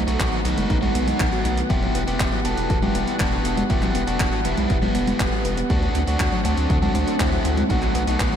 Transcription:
Already playing: D#3 F#3 A3 B3 F#5
0.07 B1 B3 D#4 F#4, closed hi-hat
0.20 B1 D#3, kick, clap, closed hi-hat
0.33 F#3, closed hi-hat
0.45 B1 B3 D#4 B4, closed hi-hat
0.57 F#1 B3, closed hi-hat, high conga
0.70 B1 D#3, kick, closed hi-hat
0.82 F#3 D#4 F#4, closed hi-hat, high conga
0.95 B1 B3, closed hi-hat
1.08 B3, closed hi-hat, high conga
1.20 B1 D#3, kick, clap, closed hi-hat
1.33 F#3, closed hi-hat
1.45 B1 B3, closed hi-hat
1.57 B3, closed hi-hat
1.70 E1 E3 G3 E4 G4, kick, closed hi-hat
1.82 F#3, closed hi-hat
1.95 E1 B3, closed hi-hat
2.07 E1 B3 E4 G4, closed hi-hat
2.20 E1 E3, kick, clap, closed hi-hat
2.32 F#3, closed hi-hat
2.45 E1 B3 F#4 A4, closed hi-hat
2.57 E1 B3, closed hi-hat
2.70 E1 E3, kick, closed hi-hat
2.82 F#3 E4 G4, closed hi-hat, high conga
2.95 E1 B3, closed hi-hat
3.07 B3, closed hi-hat
3.20 E1 E3 D4 F#4, kick, clap, closed hi-hat
3.32 F#3, closed hi-hat
3.45 E1 B3, closed hi-hat
3.57 B3, closed hi-hat, high conga
3.70 E1 E3 E4 G4, kick, closed hi-hat
3.82 F#3, clap, closed hi-hat
3.95 E1 B3, closed hi-hat
4.07 E1 B3 D4 F#4, closed hi-hat
4.20 E1 E3, kick, clap, closed hi-hat
4.32 F#3, closed hi-hat
4.45 E1 G3 B3 E4, closed hi-hat
4.57 B1 B3, closed hi-hat, high conga
4.70 E1 E3, kick, closed hi-hat
4.82 F#3 G3 B3, closed hi-hat, high conga
4.95 E1 B3, closed hi-hat
5.07 B3, closed hi-hat, high conga
5.20 E1 E3, kick, clap, closed hi-hat
5.32 F#3, closed hi-hat
5.45 E1 B3, closed hi-hat
5.57 B3, closed hi-hat
5.70 D2 D3 F#3 A3 C4 D4 F#4 F#5, kick, closed hi-hat
5.82 F#3, closed hi-hat
5.95 D2 C4, closed hi-hat
6.07 D2 C4 D4 F#4, closed hi-hat
6.20 D2 D3, kick, clap, closed hi-hat
6.32 F#3, closed hi-hat
6.45 D2 C4 D4 F#4, closed hi-hat
6.57 D2 C4, closed hi-hat
6.70 D2 D3, kick, closed hi-hat
6.82 F#3 D4 F#4, closed hi-hat, high conga
6.95 D2 C4, closed hi-hat
7.07 C4, closed hi-hat
7.20 D2 D3 C4 E4, kick, clap, closed hi-hat
7.32 F#3, closed hi-hat
7.45 D2 C4, closed hi-hat
7.57 C4, closed hi-hat, high conga
7.70 B1 D#3 F#3 B3 D#4 F#4, kick, closed hi-hat
7.82 F#3, clap, closed hi-hat
7.95 B1 B3, closed hi-hat
8.07 B1 B3 D#4 F#4, closed hi-hat
8.20 B1 D#3, kick, clap, closed hi-hat
8.32 F#3, closed hi-hat

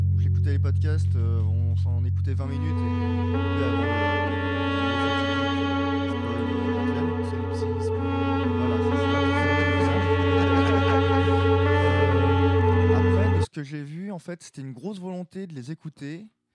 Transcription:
Already playing: F#2 C#3
2.41 F#2 B3 A4
3.34 C#4
3.83 D4
4.27 C#4
6.13 B3
7.98 C#4
8.44 B3
8.92 C#4
9.37 D4
9.82 C#4
11.65 D4
12.11 C#4
12.58 B3

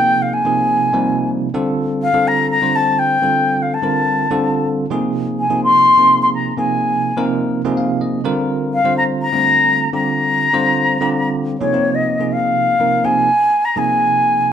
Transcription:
Already playing: C3 F3 A#3 D#4 G#4 G5
0.22 F5
0.33 G#5
0.45 C3 F3 A#3 D#4 G#4
0.93 C3 F3 G3 A#3 D#4
1.54 D3 G3 C4 F4 A4
2.02 F5
2.13 D3 G3 C4 F4 A4
2.28 A#5
2.50 A#5
2.62 D3 G3 C4 F4 C5
2.76 A5
2.99 G5
3.22 D3 G3 C4 F4 A4
3.62 F5
3.74 A5
3.82 D3 G3 C4 F4 A#4
4.30 D3 G3 C4 F4 A4
4.90 C3 F3 A#3 D#4 G#4
5.40 G#5
5.50 C3 F3 A#3 D#4 G#4
5.64 C6
5.97 C3 F3 A#3 D#4 G#4
6.22 C6
6.34 A#5
6.57 C3 F3 A#3 D#4 G#4 G#5
7.17 C3 F3 A#3 D#4 A#4
7.64 C3 F3 A#3 D#4 G#4
7.77 F5
8.01 D#5
8.24 D3 G3 C4 F4 A#4
8.74 F5
8.84 D3 G3 C4 F4 C5
8.98 A#5
9.22 A#5
9.32 D3 G3 A3 C4 F4
9.93 D3 G3 C4 F4 G4 A#5
10.53 D3 G3 C4 F4 C5
11.01 D3 G3 C4 F4 G4
11.59 C3 F3 A#3 D#4 G#4 C#5
11.73 C3 F3 A#3 D#4 G4
11.95 D#5
12.20 C3 F3 A#3 D#4 G#4
12.32 F5
12.80 C3 F3 A#3 D#4 A#4
13.04 C3 F3 A#3 D#4 G#4 G#5
13.65 A#5
13.76 C3 F3 A#3 D#4 G#4 G#5

